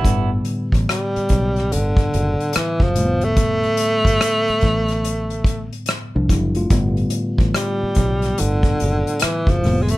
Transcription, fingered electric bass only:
X:1
M:4/4
L:1/16
Q:"Swing 16ths" 1/4=72
K:G
V:1 name="Fingered electric bass" clef=bass
G,,,2 z A,,, z2 B,,,2 G,,,2 F,,, z2 F,,, =F,,,2- | =F,,,2 z G,,, z2 A,,,4- A,,, z2 C,, ^F,,,2 | G,,,2 z A,,, z2 B,,,2 G,,,2 F,,, z2 F,,, =F,,,2 |]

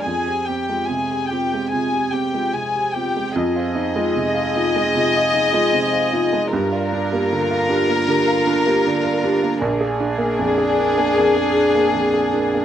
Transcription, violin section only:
X:1
M:4/4
L:1/8
Q:1/4=76
K:Fdor
V:1 name="Violin section"
a g a g a g a g | e8 | B8 | A8 |]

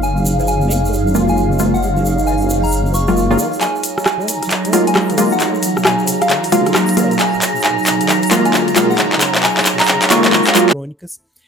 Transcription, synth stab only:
X:1
M:4/4
L:1/16
Q:"Swing 16ths" 1/4=134
K:F#
V:1 name="Synth stab"
z8 z2 [F,G,A,E]4 [F,G,A,E] z | z8 z3 [F,G,A,E]2 [F,G,A,E] z2 | z8 z2 [F,G,A,E]4 [F,G,A,E] z | z8 z2 [F,G,A,E]4 [F,G,A,E] z |
z8 z2 [F,G,A,E]4 [F,G,A,E] z | z8 z2 [F,G,A,E]4 [F,G,A,E] z |]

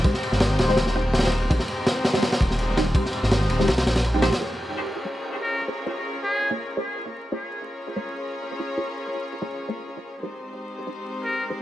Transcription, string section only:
X:1
M:4/4
L:1/16
Q:1/4=165
K:Bbdor
V:1 name="String section"
[A,CEGc]12 [A,CEGc]4 | [A,CEGc]12 [A,CEGc]4 | [A,CEGc]12 z [CEGAc]3 | [DFABd]16- |
[DFABd]16 | [DFABd]16- | [DFABd]16 | [A,CEGc]16 |]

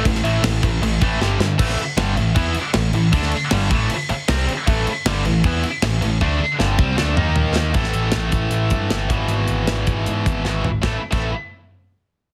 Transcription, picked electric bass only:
X:1
M:4/4
L:1/16
Q:1/4=156
K:Edor
V:1 name="Picked electric bass" clef=bass
A,,,2 A,,,2 A,,,2 A,,,2 A,,,2 A,,,2 G,,,2 G,,2 | A,,,2 z2 G,,,2 A,,,2 E,,2 z2 A,,,2 A,,,2 | D,,2 z2 G,,,2 A,,,2 z4 =C,,2 z2 | A,,,2 z2 G,,,2 A,,,2 E,,2 z2 A,,,2 A,,,2 |
D,,2 z2 G,,,2 =C,,2 D,,2 ^D,,6 | A,,,2 A,,,2 A,,,2 A,,,2 A,,,2 G,,2 G,,,2 ^G,,,2 | ^G,,,2 G,,,2 G,,,2 G,,,2 ^G,,2 G,,,2 G,,,2 G,,,2 | A,,, z2 A,,,2 z8 z3 |]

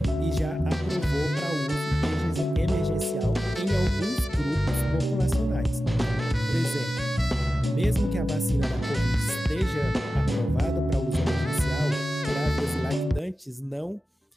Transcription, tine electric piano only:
X:1
M:4/4
L:1/8
Q:"Swing 16ths" 1/4=91
K:D
V:1 name="Tine electric piano"
[D,CFe]3 z4 [D,CFe] | [G,FABe]3 z3 [=C,_B,_Ed] [C,B,EG] | [B,,A,Dc]3 z4 [B,,A,Dc] | [A,,G,B,CB]3 z4 [A,,G,CB] |
[D,CFe]3 z4 [D,CFd] |]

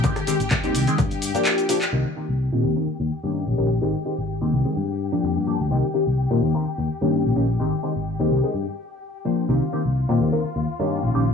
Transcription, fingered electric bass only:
X:1
M:4/4
L:1/16
Q:"Swing 16ths" 1/4=127
K:Cm
V:1 name="Fingered electric bass" clef=bass
z3 A,,,2 E,, C,, z G,,3 z4 z | C,, z2 C,,2 B,, E,, z2 E,, z G,,2 B,,, B,,,2 | A,,, z2 A,,,2 E,, C,, z G,,3 z F,, G,,2 D,, | C,, z2 C,,2 B,, E,, z2 E,, z G,,2 B,,, B,,,2 |
A,,, z2 A,,,2 E,, C,, z G,, z6 z | C,, z2 C,,2 B,, E,, z2 E,, z G,,2 B,,, B,,,2 |]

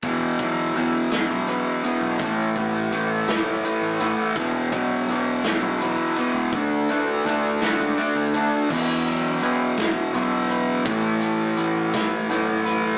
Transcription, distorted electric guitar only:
X:1
M:6/8
L:1/8
Q:3/8=55
K:Amix
V:1 name="Distorted electric guitar" clef=bass
[E,,B,,E,] [E,,B,,E,] [E,,B,,E,] [E,,B,,E,] [E,,B,,E,] [E,,B,,E,] | [A,,E,A,] [A,,E,A,] [A,,E,A,] [A,,E,A,] [A,,E,A,] [A,,E,A,] | [E,,B,,E,] [E,,B,,E,] [E,,B,,E,] [E,,B,,E,] [E,,B,,E,] [E,,B,,E,] | [D,A,D] [D,A,D] [D,A,D] [D,A,D] [D,A,D] [D,A,D] |
[E,,B,,E,]4 [E,,B,,E,]2 | [A,,E,A,]4 [A,,E,A,]2 |]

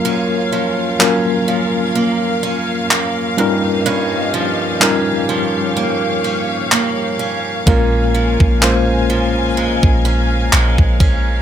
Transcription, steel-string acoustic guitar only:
X:1
M:4/4
L:1/8
Q:"Swing 16ths" 1/4=63
K:Bbm
V:1 name="Steel-string acoustic guitar"
[G,,D] F, D F, B, D B, =G,, | [=G,,D] F, D F, B, D B, D | [B,,D] F, D F, A, D A, D |]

